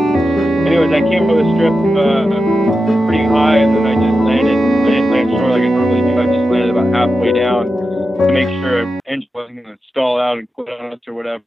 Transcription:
0.00 0.17 B2 soft
0.00 0.17 G3 soft
0.00 0.16 A3 soft
0.00 0.15 D4 medium
0.00 0.17 F#4 soft
0.00 0.16 E5 soft
0.14 2.64 E2 soft
0.14 1.00 C#4 medium
0.36 0.70 G3 soft
0.57 0.91 E3 soft
0.78 1.11 E4 soft
0.99 1.86 A3 medium
0.99 1.33 C#5 soft
1.20 1.54 G3 soft
1.41 1.75 E3 soft
1.62 1.96 E4 soft
1.83 2.17 G3 soft
1.83 2.26 G3 medium
2.05 2.26 A3 soft
2.26 2.59 G3 soft
2.26 2.70 G3 medium
2.47 2.68 E4 soft
2.67 5.28 A1 soft
2.67 4.42 A3 medium
2.88 3.22 A3 soft
3.09 3.44 E2 soft
3.30 3.65 E4 soft
3.52 3.87 C#5 soft
3.75 4.10 A3 soft
3.96 4.32 E2 soft
4.19 4.54 E4 soft
4.41 4.77 A3 soft
4.41 5.32 C#4 medium
4.64 4.86 B3 soft
4.86 5.23 A3 soft
5.09 5.33 E4 soft
5.32 8.15 B1 soft
5.32 7.22 B3 medium
5.55 5.93 F#3 soft
5.79 6.17 F#2 soft
6.03 6.41 D4 soft
6.26 6.66 C#5 soft
6.50 6.91 F#3 soft
6.77 7.16 F#2 soft
7.02 7.40 D4 soft
7.25 7.63 F#3 soft
7.25 8.15 B4 soft
7.49 7.73 G3 soft
7.74 8.10 F#3 soft
7.97 8.19 D4 soft
8.19 9.00 F#2 soft
8.19 9.00 C#4 medium
8.19 9.00 C#5 medium

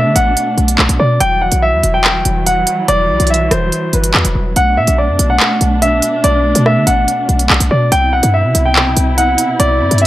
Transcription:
0.00 1.17 B2 medium
0.00 1.17 A3 medium
0.00 1.17 D4 medium
0.00 0.14 E5 medium
0.05 0.15 D3 loud
0.16 0.36 A1 loud
0.16 0.96 F#5 medium
0.16 closed hi-hat medium
0.37 closed hi-hat medium
0.58 0.78 B1 loud
0.58 closed hi-hat soft
0.68 closed hi-hat medium
0.78 0.89 B1 loud
0.78 clap loud
0.89 0.99 B1 loud
0.89 closed hi-hat medium
0.99 1.20 B2 loud
0.99 1.19 D5 medium
1.20 1.51 E1 loud
1.20 4.53 E3 medium
1.20 4.53 F#3 medium
1.20 4.53 G3 medium
1.20 1.40 G5 loud
1.20 closed hi-hat medium
1.42 1.61 F#5 medium
1.52 1.74 B1 loud
1.52 closed hi-hat medium
1.62 1.92 E5 medium
1.73 1.83 E2 loud
1.83 2.24 E1 loud
1.83 closed hi-hat medium
1.94 2.43 G5 medium
2.04 clap loud
2.25 2.66 E1 loud
2.25 closed hi-hat medium
2.46 2.86 F#5 medium
2.46 closed hi-hat medium
2.67 closed hi-hat medium
2.88 3.11 E1 loud
2.88 3.28 D5 loud
2.88 closed hi-hat medium
3.09 3.19 B1 loud
3.20 3.50 B1 loud
3.20 closed hi-hat medium
3.27 3.50 E5 medium
3.27 closed hi-hat medium
3.34 closed hi-hat medium
3.51 3.71 E1 loud
3.51 3.91 C5 medium
3.51 cross-stick loud
3.51 closed hi-hat medium
3.72 closed hi-hat medium
3.93 4.13 G1 loud
3.93 4.53 B4 medium
3.93 closed hi-hat medium
4.04 closed hi-hat medium
4.14 4.24 E2 loud
4.14 clap loud
4.25 4.35 E1 loud
4.25 closed hi-hat medium
4.35 4.55 E1 loud
4.56 4.79 B1 loud
4.56 7.89 B2 medium
4.56 7.89 A3 medium
4.56 7.88 D4 medium
4.56 4.76 F#5 loud
4.56 closed hi-hat medium
4.77 4.87 B2 loud
4.77 4.97 E5 medium
4.87 5.10 B1 loud
4.87 closed hi-hat medium
4.98 5.28 D5 medium
5.09 5.19 F#2 loud
5.19 5.39 B1 loud
5.19 closed hi-hat medium
5.30 5.79 F#5 medium
5.40 clap loud
5.61 6.01 B1 loud
5.61 closed hi-hat medium
5.82 6.21 E5 medium
5.82 closed hi-hat medium
6.02 closed hi-hat medium
6.24 6.54 B1 loud
6.24 6.63 D5 loud
6.24 closed hi-hat medium
6.55 6.78 B2 loud
6.55 closed hi-hat medium
6.66 6.86 E5 medium
6.66 cross-stick medium
6.76 6.86 D3 loud
6.87 7.07 A1 loud
6.87 7.67 F#5 medium
6.87 closed hi-hat medium
7.08 closed hi-hat medium
7.29 7.49 B1 loud
7.29 closed hi-hat soft
7.39 closed hi-hat medium
7.50 7.60 B1 loud
7.50 clap loud
7.60 7.70 B1 loud
7.60 closed hi-hat medium
7.71 7.91 B2 loud
7.71 7.90 D5 medium
7.92 8.22 C2 loud
7.92 10.06 B2 medium
7.92 10.06 C3 medium
7.92 10.06 E4 medium
7.92 8.11 G5 loud
7.92 closed hi-hat medium
8.13 8.32 F#5 medium
8.23 8.46 G2 loud
8.23 closed hi-hat medium
8.34 8.63 E5 medium
8.44 8.54 C3 loud
8.55 8.95 C2 loud
8.55 closed hi-hat medium
8.66 9.15 G5 medium
8.76 clap loud
8.97 9.37 C2 loud
8.97 closed hi-hat medium
9.18 9.57 F#5 medium
9.18 closed hi-hat medium
9.38 closed hi-hat medium
9.60 9.82 C2 loud
9.60 9.99 D5 loud
9.60 closed hi-hat medium
9.81 9.91 G2 loud
9.91 10.06 G2 loud
9.91 closed hi-hat medium
9.98 10.06 E5 medium
9.98 closed hi-hat medium

